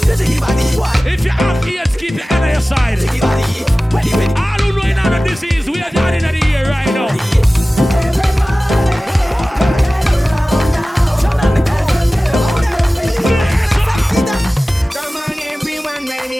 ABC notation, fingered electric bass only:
X:1
M:4/4
L:1/16
Q:1/4=66
K:Am
V:1 name="Fingered electric bass" clef=bass
A,,,2 B,,,2 C,, B,,, A,,, z3 C,,2 A,,,2 G,,, z | A,,,2 G,,,2 A,,, B,,, A,,, z3 E,,,2 G,,,2 z2 | A,,,2 B,,,2 C,, B,,, A,,, z3 C,,2 A,,,2 G,,, z | A,,,2 G,,,2 A,,, B,,, A,,, z3 E,,,2 G,,,2 z2 |]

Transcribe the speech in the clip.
you have AIDS, keep your hand on your side. Jiggy body. Ready, ready. All who know you know no disease, we are the end of the year right now. Everybody, get around now. Turn on the cold. Come on, everyone, ready?